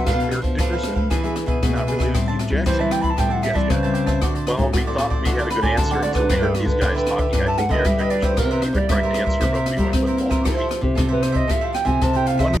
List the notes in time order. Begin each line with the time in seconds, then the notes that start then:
0.05 B2 F3 A3 D4 A4 B4 F5, kick, cross-stick, closed hi-hat
0.20 A4 B4 F5, closed hi-hat
0.31 F3 A3 D4, muted cavaquinho stroke, cross-stick, closed hi-hat
0.42 F3, kick, closed hi-hat
0.57 B2 F3 D4 A4 B4 F5, kick, cross-stick, closed hi-hat
0.71 F3 A3 D4 A4 B4 F5
0.83 cross-stick, closed hi-hat
0.95 A4 B4 F5, kick
1.10 E3 B3 D4 G#4 B4 E5, kick, cross-stick, closed hi-hat
1.23 B3 D4 G#4 B4 E5, closed hi-hat
1.36 muted cavaquinho stroke, cross-stick, closed hi-hat
1.46 B2 G#4 B4 E5, kick, closed hi-hat
1.61 B2 B3 D4 G#4, kick, cross-stick, closed hi-hat
1.76 G#4 B4 E5, closed hi-hat
1.87 B3 D4 G#4 B4 E5, closed hi-hat
1.99 G#4 B4 E5, kick, cross-stick, closed hi-hat
2.14 A2 G3 C4 E4 G4 C5 E5 A5, kick, cross-stick, closed hi-hat
2.28 C5 E5 A5
2.39 muted cavaquinho stroke, cross-stick, closed hi-hat
2.50 E3 G3 C4 E4, kick
2.66 E3 G4 C5 E5 A5, kick, cross-stick, closed hi-hat
2.79 G3 C4 E4 C5 E5 A5
2.91 G5, cross-stick, closed hi-hat
3.01 C5 E5 A5 B5, kick, closed hi-hat
3.10 A5
3.17 A2 G3 C4 E4 G4 C5 E5 G5 A5, kick, cross-stick, closed hi-hat
3.30 C5 E5 F#5 A5
3.42 E5, muted cavaquinho stroke, cross-stick, closed hi-hat
3.54 E3 G3 C4 E4 C5 D5 E5 A5, kick, closed hi-hat
3.69 C#3 E3 C5, kick, cross-stick, closed hi-hat
3.83 G3 C4 E4 C5 E5 A5, closed hi-hat
3.94 G4 C5 E5 A5, closed hi-hat
4.06 C5 E5 A5, kick, cross-stick, closed hi-hat
4.21 D3 A3 C4 F#4 A4 C5 D5, kick, cross-stick, closed hi-hat
4.35 A4 C5 D5, closed hi-hat
4.46 muted cavaquinho stroke, cross-stick, closed hi-hat
4.57 A2 A3 C4 F#4, kick, closed hi-hat
4.72 A2 F#4 A4 C5 D5, kick, cross-stick, closed hi-hat
4.87 A3 C4 F#4 A4 C5 D5
4.98 cross-stick, closed hi-hat
5.10 A4 C5 D5, kick
5.25 D3 A3 C4 F#4 A4 C5 D5, kick, cross-stick, closed hi-hat
5.39 A4 C5 D5, closed hi-hat
5.50 B5, muted cavaquinho stroke, cross-stick, closed hi-hat
5.61 A2 A3 C4 F#4 A4 C5 D5 G#5, kick, closed hi-hat
5.77 A2 D3 A5, kick, cross-stick, closed hi-hat
5.91 A3 C4 F#4 A4 C5 D5 F#5, closed hi-hat
6.02 F#4 A4 C5 D5, closed hi-hat
6.14 A4 B4 C5 D5, kick, cross-stick, closed hi-hat
6.29 G2 G3 D4 E4 G4 B4 E5, kick, cross-stick, closed hi-hat
6.42 G4 B4 E5
6.54 muted cavaquinho stroke, cross-stick, closed hi-hat
6.65 D3 D4 E4 B4, kick
6.81 D3 D4 G4 B4 E5, kick, cross-stick, closed hi-hat
6.94 D4 E4 G4 B4 E5
7.07 cross-stick, closed hi-hat
7.18 G4 B4 E5, kick, closed hi-hat
7.32 G2 G3 D4 E4 G4 B4 E5, kick, cross-stick, closed hi-hat
7.46 G4 B4 E5 A5
7.58 F#5, muted cavaquinho stroke, cross-stick, closed hi-hat
7.69 D3 D4 E4 G4 B4 D#5 E5, kick, closed hi-hat
7.85 D3 G3 E5, kick, cross-stick, closed hi-hat
7.99 D4 E4 G4 B4 D#5 E5, closed hi-hat
8.10 D4 G4 B4 D5 E5, closed hi-hat
8.22 G4 B4 C5 E5, kick, cross-stick, closed hi-hat
8.37 C3 A#3 E4 G4 A#4 C5 E5, kick, cross-stick, closed hi-hat
8.51 A#4 B4 C5 E5, closed hi-hat
8.62 C5, muted cavaquinho stroke, cross-stick, closed hi-hat
8.73 G3 A#3 E4 G4 D5, kick, closed hi-hat
8.89 G2 G3 E4 A#4 C5 E5, kick, cross-stick, closed hi-hat
9.03 A#3 E4 G4 A#4 C5 E5
9.14 cross-stick, closed hi-hat
9.26 A#4 C5 E5, kick
9.41 C3 A#3 E4 G4 A#4 C5 E5, kick, cross-stick, closed hi-hat
9.54 A#4 C5 E5, closed hi-hat
9.66 muted cavaquinho stroke, cross-stick, closed hi-hat
9.77 G3 A#3 E4 G4 A#4 C5 E5, kick, closed hi-hat
9.93 G2 C4, kick, cross-stick, closed hi-hat
10.06 A#3 E4 G4 A#4 C5 E5, closed hi-hat
10.17 E4 A#4 C5 E5, closed hi-hat
10.30 A#4 C5 E5, kick, cross-stick, closed hi-hat
10.44 F3 A3 E4 F4 G4 A4 C5 E5, kick, cross-stick, closed hi-hat
10.57 A4 C5 E5
10.69 muted cavaquinho stroke, cross-stick, closed hi-hat
10.81 C3 A3 E4 G4, kick
10.95 C3 F4 A4 C5 E5, kick, cross-stick, closed hi-hat
11.08 A3 E4 G4 A4 B4 C5 E5
11.22 C5, cross-stick, closed hi-hat
11.32 A4 C5 D#5 E5, kick, closed hi-hat
11.48 F3 A3 E4 F4 G4 A4 C5 E5, kick, cross-stick, closed hi-hat
11.61 A4 C5 E5 F5
11.73 G5, muted cavaquinho stroke, cross-stick, closed hi-hat
11.85 C3 A3 E4 G4 A4 C5 E5 G#5, kick, closed hi-hat
12.01 C3 A5, kick, cross-stick, closed hi-hat
12.13 A3 E4 G4 A4 C5 E5 G5, closed hi-hat
12.26 F4 A4 C5 E5 F5, closed hi-hat
12.37 A4 C5 E5, kick, cross-stick, closed hi-hat
12.53 B2 A3 D#4 A4 B4, kick, cross-stick, closed hi-hat